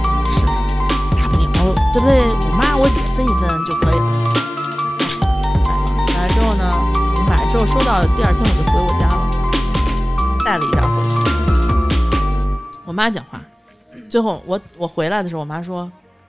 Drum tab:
HH |x-----------x-----------x-----------x-----------x-----------x-----------x-----------o-----------|x-----------x-----------x-----------x-----------x-----------x-----------x-----------x-----------|x-----------x-----------x-----------x--x--x--x--x-----------x---x---x---x-----------o-----------|x-----------x-----------x-----------x-----------x-----------x-----------x-----------x-----------|
CP |------------------------------------------------x-----------------------------------x-----------|------------------------------------------------x-----------x-----------------------------------|------------------------------------------------x-----------------------------------x-----------|------------------------------------------------x-----------x-----------------------------------|
SD |------------------------------------------------o-----------------------------------o-----------|------------------------------------------------o-----------o-----o-----------------------------|------------------r-----r-----------------------o-----------------------------------o-----------|------------------------------------------------o-----------o-----o-----------------------------|
BD |------------------o-----------------------------------------o-----------o-----------o-----------|o-----------------o-----------------------------------------o-----------------------------------|------------------o-----------------------------------------------------------------------------|o-----------------o-----------------------------------------o-----------------------------------|

HH |x-----------x-----------x-----------x-----------x-----------x-----------x-----------o-----------|x-----------x-----------x-----------x-----------x-----------x-----------x-----------x-----------|x-----------x-----------x-----------x--x--x--x--x-----------x---x---x---x-----------o-----------|------------------------------------------------------------------------------------------------|
CP |------------------------------------------------x-----------------------------------x-----------|------------------------------------------------x-----------x-----------------------------------|------------------------------------------------x-----------------------------------x-----------|------------------------------------------------------------------------------------------------|
SD |------------------------------------------------o-----------------------------------o-----------|------------------------------------------------o-----------o-----o-----------------------------|------------------r-----r-----------------------o-----------------------------------o-----------|o-----------------------------------------------------------------------------------------------|
BD |------------------o-----------------------------------------o-----------o-----------o-----------|o-----------------o-----------------------------------------o-----------------------------------|------------------o-----------------------------------------o-----------o-----------o-----------|------------------------------------------------------------------------------------------------|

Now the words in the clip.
试试吧，大不了对不对？我妈我姐分一分就可以了。买，买了，买了之后呢，我买了之后收到第二天我就回我家了，带了一袋回去。我妈讲话，最后我我回来的时候，我妈说